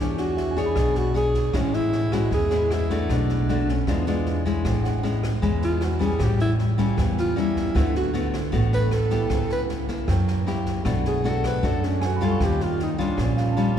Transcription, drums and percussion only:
0.17 snare soft
0.37 snare soft
0.56 kick soft
0.56 snare soft
0.76 kick medium
0.76 cross-stick medium
0.76 snare soft
0.95 snare soft
1.15 snare soft
1.34 kick soft
1.34 snare soft
1.53 kick medium
1.53 cross-stick medium
1.53 snare soft
1.73 snare soft
1.92 snare soft
2.12 kick soft
2.12 cross-stick medium
2.12 snare soft
2.31 kick medium
2.31 snare soft
2.51 snare soft
2.70 cross-stick medium
2.70 snare soft
2.90 kick soft
2.90 snare soft
3.09 kick medium
3.09 cross-stick medium
3.09 snare soft
3.29 snare soft
3.49 snare soft
3.68 kick soft
3.68 snare soft
3.87 kick medium
3.87 cross-stick medium
3.87 snare soft
4.07 snare soft
4.26 snare soft
4.45 kick soft
4.45 snare soft
4.65 kick medium
4.65 cross-stick medium
4.65 snare soft
4.84 snare soft
5.04 snare soft
5.23 kick soft
5.23 cross-stick medium
5.23 snare soft
5.42 kick medium
5.42 snare soft
5.62 snare soft
5.81 cross-stick medium
5.81 snare soft
6.00 kick soft
6.00 snare soft
6.20 kick medium
6.20 cross-stick medium
6.20 snare soft
6.39 snare soft
6.59 snare soft
6.78 kick soft
6.78 snare soft
6.98 kick medium
6.98 cross-stick medium
6.98 snare soft
7.18 snare soft
7.37 snare soft
7.56 kick soft
7.56 snare soft
7.75 kick medium
7.75 cross-stick medium
7.75 snare soft
7.95 snare soft
8.14 snare soft
8.33 kick soft
8.33 cross-stick medium
8.33 snare soft
8.53 kick medium
8.53 snare soft
8.72 snare soft
8.91 cross-stick medium
8.91 snare soft
9.10 kick soft
9.10 snare soft
9.30 kick medium
9.30 cross-stick medium
9.30 snare soft
9.50 snare soft
9.69 snare soft
9.88 kick soft
9.88 snare soft
10.08 kick medium
10.08 cross-stick medium
10.08 snare soft
10.28 snare soft
10.47 snare soft
10.66 kick soft
10.66 snare soft
10.85 kick medium
10.85 cross-stick medium
10.85 snare soft
11.05 snare soft
11.24 snare soft
11.44 kick soft
11.44 cross-stick medium
11.44 snare soft
11.63 kick medium
11.63 snare soft
11.83 snare soft
12.02 cross-stick medium
12.02 snare soft
12.21 kick soft
12.21 snare soft
12.40 kick medium
12.40 cross-stick medium
12.40 snare soft
12.60 snare soft
12.79 snare soft
12.99 kick soft
12.99 snare soft
13.18 kick medium
13.18 cross-stick medium
13.18 snare soft
13.37 snare soft
13.57 snare soft

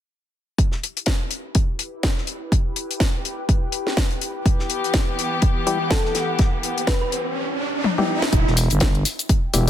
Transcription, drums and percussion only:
0.58 kick loud
0.58 closed hi-hat medium
0.72 snare soft
0.83 closed hi-hat medium
0.97 closed hi-hat soft
1.06 kick loud
1.06 snare loud
1.06 closed hi-hat medium
1.31 closed hi-hat medium
1.55 kick loud
1.55 closed hi-hat medium
1.79 closed hi-hat medium
2.03 kick loud
2.03 snare loud
2.03 closed hi-hat medium
2.18 snare medium
2.27 closed hi-hat medium
2.52 kick loud
2.52 closed hi-hat medium
2.76 closed hi-hat medium
2.91 closed hi-hat soft
3.00 kick loud
3.00 snare loud
3.00 closed hi-hat medium
3.25 closed hi-hat medium
3.49 kick loud
3.49 closed hi-hat medium
3.72 closed hi-hat medium
3.87 snare soft
3.97 kick loud
3.97 snare loud
3.97 closed hi-hat medium
4.11 closed hi-hat soft
4.21 closed hi-hat medium
4.46 kick loud
4.46 closed hi-hat medium
4.59 snare medium
4.70 closed hi-hat medium
4.84 closed hi-hat soft
4.94 kick loud
4.94 snare loud
4.94 closed hi-hat medium
5.19 closed hi-hat medium
5.42 kick loud
5.42 closed hi-hat medium
5.67 closed hi-hat medium
5.91 kick loud
5.91 snare loud
5.91 closed hi-hat medium
6.05 snare medium
6.15 snare loud
6.15 closed hi-hat medium
6.39 kick loud
6.39 snare loud
6.39 closed hi-hat medium
6.63 closed hi-hat medium
6.78 closed hi-hat soft
6.87 kick loud
6.87 snare loud
6.87 closed hi-hat medium
7.12 closed hi-hat medium
7.84 high tom medium
7.98 high tom medium
8.22 snare medium
8.32 kick loud
8.32 closed hi-hat medium
8.32 shaker soft
8.47 snare medium
8.57 closed hi-hat medium
8.57 open hi-hat loud
8.57 shaker medium
8.70 closed hi-hat soft
8.70 closed hi-hat medium
8.70 shaker soft
8.80 kick loud
8.80 snare loud
8.80 closed hi-hat medium
8.80 shaker soft
8.95 closed hi-hat soft
9.05 closed hi-hat medium
9.05 open hi-hat loud
9.05 shaker medium
9.19 closed hi-hat medium
9.19 shaker soft
9.29 kick loud
9.29 closed hi-hat medium
9.29 shaker soft
9.54 closed hi-hat medium
9.54 open hi-hat loud
9.54 shaker medium

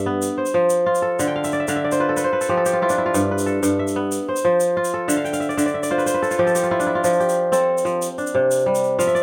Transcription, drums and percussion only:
0.22 shaker medium
0.46 shaker soft
0.70 shaker medium
0.95 shaker soft
1.19 shaker medium
1.44 shaker medium
1.52 shaker soft
1.68 shaker medium
1.92 shaker soft
2.17 shaker medium
2.41 shaker soft
2.66 shaker medium
2.89 shaker soft
3.15 shaker medium
3.38 shaker medium
3.47 shaker soft
3.63 shaker medium
3.88 shaker medium
4.12 shaker medium
4.36 shaker medium
4.60 shaker medium
4.84 shaker medium
5.09 shaker medium
5.25 shaker soft
5.33 shaker medium
5.42 shaker soft
5.50 shaker soft
5.58 shaker medium
5.67 shaker soft
5.83 shaker medium
5.99 shaker soft
6.07 shaker medium
6.24 shaker soft
6.31 shaker soft
6.47 shaker soft
6.55 shaker medium
6.63 shaker soft
6.80 shaker soft
7.04 shaker medium
7.20 shaker soft
7.29 shaker soft
7.53 shaker medium
7.78 shaker soft
7.86 shaker soft
8.02 shaker medium
8.18 shaker soft
8.27 shaker soft
8.51 shaker medium
8.59 shaker soft
8.75 shaker soft
8.84 shaker soft
9.00 shaker medium
9.09 shaker soft
9.16 shaker soft

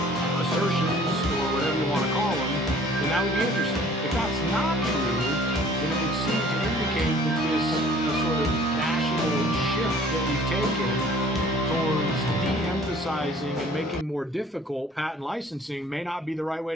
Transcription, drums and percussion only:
0.16 crash medium
0.34 snare soft
0.51 snare loud
0.51 crash medium
0.88 snare medium
1.06 snare medium
1.24 kick loud
1.24 crash medium
1.59 crash medium
1.96 snare loud
1.96 crash medium
2.32 crash medium
2.51 snare soft
2.67 kick loud
2.67 crash medium
3.04 crash medium
3.40 snare loud
3.40 crash medium
3.75 kick medium
3.75 crash medium
4.11 kick loud
4.11 crash medium
4.48 crash medium
4.84 snare loud
4.84 crash medium
5.21 crash medium
5.39 snare soft
5.56 kick loud
5.56 crash medium
5.92 crash medium
6.11 snare soft
6.28 snare loud
6.28 crash medium
6.64 kick medium
6.64 crash medium
6.99 kick loud
6.99 crash medium
7.36 crash medium
7.72 snare loud
7.72 crash medium
8.09 crash medium
8.45 kick loud
8.45 crash medium
8.82 crash medium
9.18 snare loud
9.18 crash medium
9.54 kick loud
9.54 crash medium
9.90 crash medium
10.26 crash medium
10.63 snare loud
10.63 crash medium
10.99 crash medium
11.19 snare soft
11.36 kick loud
11.36 snare medium
11.72 high tom medium
12.09 mid tom loud
12.28 mid tom medium
12.46 floor tom loud
12.64 floor tom loud
12.83 kick loud
12.83 crash medium
13.56 snare medium
13.56 open hi-hat soft
13.94 kick medium

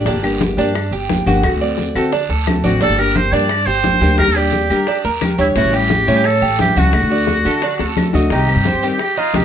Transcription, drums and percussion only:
0.06 high bongo medium
0.06 high conga soft
0.06 long guiro medium
0.24 high conga soft
0.24 claves medium
0.41 high bongo medium
0.41 high conga loud
0.41 short guiro medium
0.58 high conga soft
0.58 short guiro medium
0.75 high bongo medium
0.75 high conga soft
0.75 long guiro medium
0.75 claves medium
0.93 high conga soft
1.09 high bongo medium
1.09 low bongo medium
1.09 high conga medium
1.09 short guiro medium
1.27 high conga medium
1.27 short guiro medium
1.43 high bongo medium
1.43 high conga soft
1.43 long guiro medium
1.43 claves medium
1.61 high bongo soft
1.61 high conga soft
1.78 high bongo medium
1.78 high conga medium
1.78 short guiro medium
1.95 high bongo soft
1.95 high conga soft
1.95 short guiro medium
1.95 claves medium
2.12 high bongo medium
2.12 high conga soft
2.12 long guiro medium
2.30 high bongo soft
2.30 high conga soft
2.47 high bongo medium
2.47 low bongo medium
2.47 high conga medium
2.47 short guiro medium
2.47 claves medium
2.64 high conga medium
2.64 short guiro medium
2.81 high bongo medium
2.81 high conga soft
2.81 long guiro medium
2.98 high conga soft
2.98 claves medium
3.15 high bongo medium
3.15 high conga medium
3.15 short guiro medium
3.33 high conga soft
3.33 short guiro medium
3.49 high bongo medium
3.49 high conga soft
3.49 long guiro medium
3.49 claves medium
3.67 high conga soft
3.84 high bongo medium
3.84 low bongo medium
3.84 high conga medium
3.84 short guiro medium
4.01 high conga medium
4.01 short guiro medium
4.18 high bongo medium
4.18 high conga soft
4.18 long guiro medium
4.18 claves medium
4.36 high bongo soft
4.36 high conga soft
4.53 high bongo medium
4.53 high conga medium
4.53 short guiro medium
4.69 high bongo soft
4.69 high conga soft
4.69 short guiro medium
4.69 claves medium
4.87 high bongo medium
4.87 high conga soft
4.87 long guiro medium
5.04 high bongo soft
5.04 high conga soft
5.21 high bongo medium
5.21 low bongo medium
5.21 high conga medium
5.21 short guiro medium
5.21 claves medium
5.38 short guiro medium
5.56 high bongo medium
5.56 high conga soft
5.56 long guiro medium
5.74 high conga soft
5.74 claves medium
5.90 high bongo medium
5.90 high conga loud
5.90 short guiro medium
6.08 high conga soft
6.08 short guiro medium
6.24 high bongo medium
6.24 high conga soft
6.24 long guiro medium
6.24 claves medium
6.43 high conga soft
6.59 high bongo medium
6.59 low bongo medium
6.59 high conga medium
6.59 short guiro medium
6.76 high conga medium
6.76 short guiro medium
6.93 high bongo medium
6.93 high conga soft
6.93 long guiro medium
6.93 claves medium
7.10 high bongo soft
7.10 high conga soft
7.27 high bongo medium
7.27 high conga medium
7.27 short guiro medium
7.45 high bongo soft
7.45 high conga soft
7.45 short guiro medium
7.45 claves medium
7.62 high bongo medium
7.62 high conga soft
7.62 long guiro medium
7.79 high bongo loud
7.79 high conga soft
7.97 high bongo medium
7.97 high conga medium
7.97 short guiro medium
7.97 claves medium
8.13 low bongo medium
8.13 short guiro medium
8.30 high bongo medium
8.30 high conga soft
8.30 long guiro medium
8.49 high conga soft
8.49 claves medium
8.65 high bongo medium
8.65 high conga medium
8.65 short guiro medium
8.83 high conga soft
8.83 short guiro medium
8.99 high bongo medium
8.99 high conga soft
8.99 long guiro medium
8.99 claves medium
9.17 high conga soft
9.34 high bongo medium
9.34 low bongo medium
9.34 high conga medium
9.34 short guiro medium

